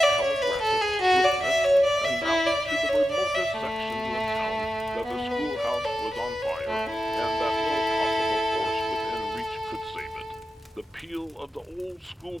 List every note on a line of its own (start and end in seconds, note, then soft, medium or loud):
0.03 0.21 D5 medium
0.22 0.40 C#5 medium
0.42 0.60 B4 medium
0.61 0.80 A4 medium
0.81 1.01 G#4 medium
1.02 1.21 F#4 medium
1.24 1.43 D5 medium
1.43 1.62 E5 medium
1.64 1.83 C#5 medium
1.84 2.03 D5 medium
2.04 2.24 E5 medium
2.24 2.44 E4 medium
2.46 2.66 D5 medium
2.67 2.88 E5 medium
2.89 3.10 C#5 medium
3.12 3.33 D5 medium
3.35 3.57 E5 medium
3.57 5.02 A3 medium
5.05 5.31 B3 soft
5.31 5.58 B4 soft
5.58 5.85 D5 soft
5.84 6.13 A4 soft
6.13 6.41 B4 soft
6.42 6.69 C#5 soft
6.68 6.92 A3 medium
6.92 9.03 E4 soft
6.92 10.28 A4 medium